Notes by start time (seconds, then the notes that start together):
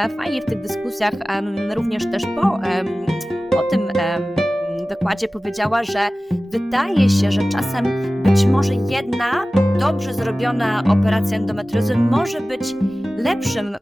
Already playing: C4 G4 D5
0.04 D#4
0.26 D5
0.47 C3 D#4
0.69 G4
1.13 C4
1.34 D#4
1.57 D5
1.77 D#3 A#3
2.01 F4
2.23 A#4
2.43 G3
2.65 G4
2.86 F4
3.07 D#3 A#4
3.30 F4
3.52 C5
3.72 G3
3.95 C5
4.16 F4
4.36 D3 D5
5.01 F3
5.45 G4
5.65 D3
5.88 G4
6.31 F3
6.53 A#3
6.75 D5
6.96 G2
7.19 F4
7.40 A#4
7.60 C3
7.85 G4
8.04 F4
8.25 G2 G4
8.46 F4
8.89 C3
9.13 A#4
9.32 F4
9.53 G2 C5
9.75 F4
10.18 C3
10.41 D4
10.64 F4
10.85 G2 D4
11.08 F4
11.51 C3
11.73 G#2
11.94 A#2
12.15 C3 G4
12.39 D#4
12.60 C4
12.80 G3
13.04 D#4
13.25 C4
13.45 C3 A#4